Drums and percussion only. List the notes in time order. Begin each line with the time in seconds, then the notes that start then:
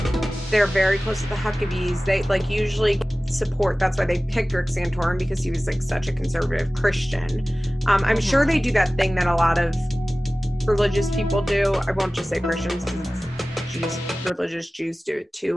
0.05 kick, snare
0.14 snare, open hi-hat
0.23 snare
0.31 closed hi-hat, crash
0.49 closed hi-hat
0.66 closed hi-hat
0.84 closed hi-hat
1.01 closed hi-hat
1.19 closed hi-hat
1.36 closed hi-hat
1.53 closed hi-hat
1.71 closed hi-hat
1.88 closed hi-hat
2.06 closed hi-hat
2.23 closed hi-hat
2.41 closed hi-hat
2.58 closed hi-hat
2.75 closed hi-hat
2.93 closed hi-hat
3.10 closed hi-hat
3.28 closed hi-hat
3.45 closed hi-hat
3.63 closed hi-hat
3.80 closed hi-hat
3.97 closed hi-hat
4.15 closed hi-hat
4.32 closed hi-hat
4.50 closed hi-hat
4.67 closed hi-hat
4.85 closed hi-hat
5.02 closed hi-hat
5.20 closed hi-hat
5.37 closed hi-hat
5.54 closed hi-hat
5.72 closed hi-hat
5.89 closed hi-hat
6.07 closed hi-hat
6.24 closed hi-hat
6.42 closed hi-hat
6.59 closed hi-hat
6.77 closed hi-hat
6.94 closed hi-hat
7.11 closed hi-hat
7.29 closed hi-hat
7.46 closed hi-hat
7.64 closed hi-hat
7.81 closed hi-hat
7.99 closed hi-hat
8.16 closed hi-hat
8.34 closed hi-hat
8.51 closed hi-hat
8.68 closed hi-hat
8.86 closed hi-hat
9.03 closed hi-hat
9.21 closed hi-hat
9.38 closed hi-hat
9.56 closed hi-hat
9.73 closed hi-hat
9.91 closed hi-hat
10.08 closed hi-hat
10.25 closed hi-hat
10.43 closed hi-hat
10.60 closed hi-hat
10.78 closed hi-hat
10.95 closed hi-hat
11.13 closed hi-hat
11.30 closed hi-hat
11.47 snare, closed hi-hat
11.65 closed hi-hat
11.74 snare
11.82 closed hi-hat
12.00 snare, closed hi-hat
12.17 snare, closed hi-hat
12.35 closed hi-hat
12.52 closed hi-hat
12.70 snare, closed hi-hat
12.87 snare, closed hi-hat
13.05 closed hi-hat
13.22 closed hi-hat
13.39 snare, closed hi-hat
13.57 snare, closed hi-hat
13.74 closed hi-hat
13.83 snare
13.92 closed hi-hat
14.09 snare, closed hi-hat
14.27 snare, closed hi-hat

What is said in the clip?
they're very close to the Huckabees. They like usually support. That's why they picked Rick Santorum because he was like such a conservative Christian. Um, I'm sure Mhm. they do that thing that a lot of religious people do. I won't just say Christians because it's Jews, religious Jews do it too.